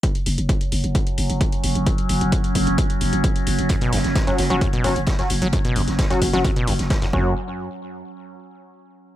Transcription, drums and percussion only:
0.03 kick, closed hi-hat
0.15 closed hi-hat
0.26 open hi-hat
0.38 closed hi-hat
0.49 kick, closed hi-hat
0.61 closed hi-hat
0.72 open hi-hat
0.84 closed hi-hat
0.95 kick, closed hi-hat
1.07 closed hi-hat
1.18 open hi-hat
1.30 closed hi-hat
1.41 kick, closed hi-hat
1.52 closed hi-hat
1.64 open hi-hat
1.75 closed hi-hat
1.86 kick, closed hi-hat
1.98 closed hi-hat
2.09 open hi-hat
2.21 closed hi-hat
2.32 kick, closed hi-hat
2.44 closed hi-hat
2.55 kick, open hi-hat
2.67 closed hi-hat
2.78 kick, closed hi-hat
2.90 closed hi-hat
3.01 open hi-hat
3.13 closed hi-hat
3.24 kick, closed hi-hat
3.36 closed hi-hat
3.47 open hi-hat
3.59 closed hi-hat
3.69 kick, closed hi-hat
3.81 closed hi-hat
3.93 snare, closed hi-hat, open hi-hat
4.04 snare, closed hi-hat
4.15 kick, snare, closed hi-hat
4.27 closed hi-hat
4.38 snare, closed hi-hat, open hi-hat
4.50 closed hi-hat
4.61 kick, closed hi-hat
4.73 closed hi-hat
4.84 closed hi-hat, open hi-hat
4.95 closed hi-hat
5.06 kick, snare, closed hi-hat
5.19 snare, closed hi-hat
5.30 closed hi-hat, open hi-hat
5.42 closed hi-hat
5.52 kick, closed hi-hat
5.65 closed hi-hat
5.76 closed hi-hat, open hi-hat
5.87 snare, closed hi-hat
5.98 kick, snare, closed hi-hat
6.10 closed hi-hat
6.22 kick, closed hi-hat, open hi-hat
6.33 snare, closed hi-hat
6.44 kick, closed hi-hat
6.56 closed hi-hat
6.67 closed hi-hat, open hi-hat
6.79 snare, closed hi-hat
6.90 kick, snare, closed hi-hat
7.02 snare, closed hi-hat
7.13 kick

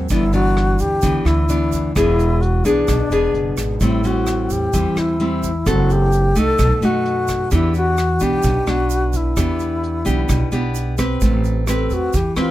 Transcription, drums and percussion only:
0.09 kick, closed hi-hat, shaker
0.33 closed hi-hat, shaker
0.57 cross-stick, closed hi-hat
0.79 kick, closed hi-hat, shaker
1.02 kick, closed hi-hat, shaker
1.26 cross-stick, closed hi-hat, shaker
1.49 closed hi-hat, shaker
1.72 kick, closed hi-hat, shaker
1.96 kick, cross-stick, closed hi-hat, shaker
2.19 closed hi-hat, shaker
2.42 closed hi-hat
2.65 kick, closed hi-hat, shaker
2.88 kick, cross-stick, closed hi-hat, shaker
3.11 closed hi-hat, shaker
3.34 closed hi-hat
3.57 kick, cross-stick, closed hi-hat, shaker
3.80 kick, closed hi-hat, shaker
4.04 closed hi-hat, shaker
4.27 cross-stick, closed hi-hat, shaker
4.50 kick, closed hi-hat, shaker
4.73 kick, closed hi-hat, shaker
4.96 cross-stick, closed hi-hat, shaker
5.20 closed hi-hat
5.43 kick, closed hi-hat, shaker
5.66 kick, cross-stick, closed hi-hat, shaker
5.90 closed hi-hat, shaker
6.12 closed hi-hat, shaker
6.36 kick, closed hi-hat, shaker
6.58 kick, cross-stick, closed hi-hat, shaker
6.82 closed hi-hat, shaker
7.05 closed hi-hat
7.28 kick, cross-stick, closed hi-hat, shaker
7.51 kick, closed hi-hat, shaker
7.74 closed hi-hat, shaker
7.97 cross-stick, closed hi-hat, shaker
8.20 kick, closed hi-hat, shaker
8.43 kick, closed hi-hat, shaker
8.67 cross-stick, closed hi-hat, shaker
8.90 closed hi-hat, shaker
9.13 kick, closed hi-hat, shaker
9.37 kick, cross-stick, closed hi-hat, shaker
9.59 closed hi-hat, shaker
9.83 closed hi-hat
10.06 kick, closed hi-hat, shaker
10.29 kick, cross-stick, closed hi-hat, shaker
10.52 closed hi-hat, shaker
10.75 closed hi-hat, shaker
10.98 kick, cross-stick, closed hi-hat, shaker
11.21 kick, closed hi-hat, shaker
11.44 closed hi-hat, shaker
11.67 cross-stick, closed hi-hat, shaker
11.90 kick, closed hi-hat, shaker
12.13 kick, closed hi-hat, shaker
12.36 cross-stick, closed hi-hat, shaker

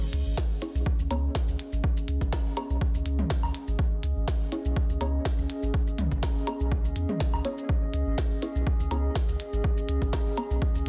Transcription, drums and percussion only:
0.13 closed hi-hat
0.37 kick, snare
0.62 closed hi-hat, shaker
0.75 shaker
0.86 kick
0.99 shaker
1.11 closed hi-hat, low woodblock, shaker
1.35 kick, snare
1.48 shaker
1.59 closed hi-hat
1.73 shaker
1.84 kick
1.97 shaker
2.08 closed hi-hat
2.21 kick, shaker
2.33 kick, snare, low woodblock
2.57 closed hi-hat, low woodblock
2.70 shaker
2.81 kick
2.94 shaker
3.06 closed hi-hat
3.19 mid tom
3.30 kick, snare
3.43 low woodblock
3.54 closed hi-hat
3.68 shaker
3.79 kick
4.03 closed hi-hat
4.28 kick, snare
4.52 closed hi-hat, shaker
4.65 shaker
4.76 kick
4.90 shaker
5.01 closed hi-hat, low woodblock, shaker
5.25 kick, snare
5.38 shaker
5.50 closed hi-hat
5.63 shaker
5.74 kick
5.87 shaker
5.98 closed hi-hat, mid tom
6.12 kick, shaker
6.23 kick, snare, low woodblock
6.47 closed hi-hat, low woodblock, shaker
6.60 shaker
6.72 kick
6.85 shaker
6.96 closed hi-hat
7.09 mid tom
7.20 kick, snare
7.34 low woodblock
7.45 closed hi-hat
7.58 shaker
7.69 kick
7.94 closed hi-hat
8.18 kick, snare
8.42 closed hi-hat, shaker
8.56 shaker
8.67 kick
8.80 shaker
8.91 closed hi-hat, low woodblock, shaker
9.15 kick, snare
9.29 shaker
9.40 closed hi-hat
9.53 shaker
9.64 kick
9.77 shaker
9.89 closed hi-hat
10.02 kick, shaker
10.13 kick, snare, low woodblock
10.37 closed hi-hat, low woodblock
10.51 shaker
10.62 kick
10.75 shaker

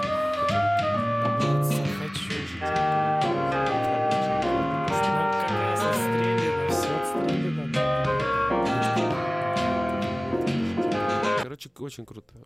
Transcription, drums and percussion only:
0.02 kick, ride
0.33 ride
0.48 kick, hi-hat pedal, ride
0.79 kick, ride
0.94 mid tom
1.25 mid tom
1.39 snare, hi-hat pedal
1.70 snare
1.85 kick, snare, crash
2.15 kick, ride
2.30 kick, hi-hat pedal, ride
2.76 kick, ride
3.21 kick, hi-hat pedal, ride
3.52 ride
3.66 kick, ride
4.11 kick, hi-hat pedal, ride
4.42 ride
4.57 kick
4.88 kick, ride
5.03 hi-hat pedal
5.32 ride
5.48 kick, ride
5.79 snare
5.93 kick, hi-hat pedal, ride
6.24 ride
6.38 kick, snare, ride
6.69 kick
6.83 kick, hi-hat pedal, ride
7.28 kick, ride
7.74 kick, hi-hat pedal, ride
8.05 kick, ride
8.19 kick, ride
8.64 snare, hi-hat pedal
8.81 snare
8.95 snare
9.11 kick, crash
9.56 kick, hi-hat pedal, ride
10.02 kick, ride
10.47 kick, hi-hat pedal, ride
10.91 kick, ride
11.08 snare
11.23 snare, ride
11.37 kick, hi-hat pedal, ride

